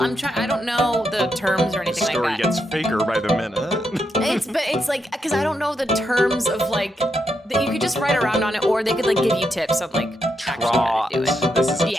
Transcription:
0.00 0.30 C3 medium
0.00 0.74 C4 soft
0.00 0.20 G5 medium
0.24 0.47 A5 medium
0.37 0.70 A2 medium
0.50 0.74 E5 medium
0.78 1.11 D3 medium
0.78 1.56 B3 medium
0.78 0.92 F5 loud
0.93 1.06 E5 medium
1.05 1.19 D5 medium
1.20 1.52 B2 medium
1.20 1.33 C5 medium
1.32 1.46 B4 medium
1.47 1.60 C5 medium
1.58 1.92 E3 medium
1.58 2.38 B3 soft
1.58 1.73 B4 medium
1.73 1.87 D5 medium
1.86 2.00 C5 medium
2.01 2.34 G#3 medium
2.01 2.15 E5 medium
2.15 2.43 D5 medium
2.44 2.77 F3 medium
2.44 2.83 A3 medium
2.44 2.57 E5 loud
2.58 2.71 F5 medium
2.72 2.85 G5 medium
2.84 3.18 A3 medium
2.84 2.99 F5 medium
3.00 3.13 E5 medium
3.15 3.28 C5 medium
3.29 3.63 E3 medium
3.29 4.11 B3 soft
3.29 3.57 D5 medium
3.56 3.71 C5 medium
3.71 4.06 G#3 medium
3.71 3.86 A4 medium
3.85 4.00 B4 medium
3.99 4.14 G#4 medium
4.15 4.62 A2 medium
4.15 5.85 C4 soft
4.15 5.02 A4 medium
4.74 5.20 B2 medium
5.31 5.78 G2 medium
5.89 7.08 A2 medium
5.89 6.16 E4 medium
5.89 6.17 A4 medium
6.17 6.30 G4 medium
6.17 6.31 B4 medium
6.31 6.44 B4 medium
6.31 6.44 D5 medium
6.46 6.58 A4 medium
6.46 6.59 C5 medium
6.60 6.72 C5 medium
6.60 6.73 E5 medium
6.73 6.99 B4 medium
6.73 6.96 D5 medium
7.01 7.13 C5 medium
7.01 7.13 E5 medium
7.14 7.27 E5 medium
7.14 7.27 G5 medium
7.27 7.53 D5 medium
7.27 7.50 F5 medium
7.54 7.67 G#2 medium
7.54 8.05 C#5 medium
7.54 8.00 E5 loud
7.67 7.80 A2 medium
7.81 7.94 B2 medium
7.96 8.08 C#3 medium
8.09 8.21 D3 medium
8.09 8.34 B4 medium
8.09 8.31 D5 medium
8.21 8.34 B2 medium
8.34 8.92 A2 medium
8.34 8.60 A4 medium
8.34 8.57 C5 medium
8.62 8.87 G4 medium
8.62 8.85 B4 medium
8.89 9.02 F4 medium
8.89 9.02 A4 medium
9.03 9.16 G4 medium
9.03 9.16 B4 medium
9.16 9.73 C3 medium
9.16 9.29 G4 medium
9.16 9.29 C5 loud
9.30 9.42 C5 medium
9.30 9.42 E5 medium
9.42 9.67 B4 medium
9.42 9.68 D5 medium
9.69 9.94 C5 medium
9.69 9.91 E5 medium
9.94 10.51 A2 medium
9.94 10.20 D5 medium
9.94 10.21 F5 loud
10.22 10.47 E5 medium
10.22 10.44 G5 medium
10.47 10.60 F5 medium
10.47 10.60 A5 loud
10.61 10.74 D5 medium
10.61 10.74 F5 medium
10.73 11.02 B2 medium
10.73 11.24 E5 medium
10.73 11.19 G5 loud
11.14 11.26 C3 medium
11.28 11.40 D3 medium
11.28 11.40 D5 medium
11.28 11.41 F5 loud
11.42 11.54 B2 medium
11.42 11.55 B4 medium
11.42 11.55 D5 medium
11.56 11.67 C3 medium
11.56 11.80 C5 medium
11.56 11.77 E5 loud
11.68 11.80 D3 medium
11.80 11.91 E3 medium
11.80 11.91 B4 medium
11.80 11.91 D5 loud

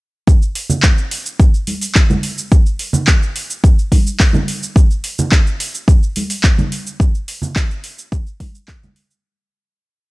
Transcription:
0.27 kick loud
0.27 cabasa medium
0.42 cabasa soft
0.55 open hi-hat medium
0.70 low conga medium
0.70 cabasa medium
0.83 kick loud
0.83 clap loud
0.83 cabasa medium
0.98 cabasa soft
1.11 open hi-hat medium
1.26 cabasa medium
1.40 kick loud
1.40 cabasa medium
1.54 cabasa soft
1.67 open hi-hat medium
1.67 high conga medium
1.81 open hi-hat medium
1.81 cabasa medium
1.95 kick loud
1.95 clap loud
1.95 cabasa medium
2.10 high conga medium
2.10 low conga medium
2.10 cabasa soft
2.23 open hi-hat loud
2.38 cabasa medium
2.52 kick loud
2.52 cabasa medium
2.66 cabasa soft
2.79 open hi-hat loud
2.93 low conga medium
2.93 cabasa medium
3.07 kick loud
3.07 clap loud
3.07 cabasa medium
3.23 cabasa soft
3.36 open hi-hat loud
3.50 cabasa medium
3.64 kick loud
3.64 cabasa medium
3.79 cabasa soft
3.92 kick medium
3.92 open hi-hat loud
3.92 high conga medium
4.07 cabasa medium
4.20 kick loud
4.20 clap loud
4.20 open hi-hat medium
4.20 cabasa soft
4.33 high conga medium
4.33 low conga medium
4.33 cabasa soft
4.48 open hi-hat loud
4.63 cabasa medium
4.76 kick loud
4.76 cabasa medium
4.91 cabasa soft
5.04 open hi-hat loud
5.19 low conga medium
5.19 cabasa medium
5.32 kick loud
5.32 clap loud
5.32 cabasa medium
5.47 cabasa soft
5.60 open hi-hat loud
5.75 cabasa medium
5.88 kick loud
5.88 cabasa medium
6.03 cabasa soft
6.16 open hi-hat loud
6.16 high conga medium
6.30 open hi-hat medium
6.30 cabasa medium
6.43 kick loud
6.43 clap loud
6.43 cabasa soft
6.58 high conga medium
6.58 low conga medium
6.58 cabasa soft
6.72 open hi-hat loud
6.87 cabasa medium
7.00 kick loud
7.00 cabasa medium
7.15 cabasa soft
7.28 open hi-hat loud
7.42 low conga medium
7.42 cabasa medium
7.56 kick loud
7.56 clap loud
7.56 cabasa medium
7.71 cabasa soft
7.84 open hi-hat loud
7.98 cabasa medium
8.12 kick loud
8.12 cabasa medium
8.27 cabasa soft
8.40 kick medium
8.40 open hi-hat loud
8.40 high conga medium
8.55 cabasa medium
8.68 kick loud
8.68 clap loud
8.68 open hi-hat medium
8.68 cabasa soft
8.83 high conga medium
8.83 low conga medium
8.83 cabasa soft
8.96 open hi-hat loud
9.11 cabasa medium

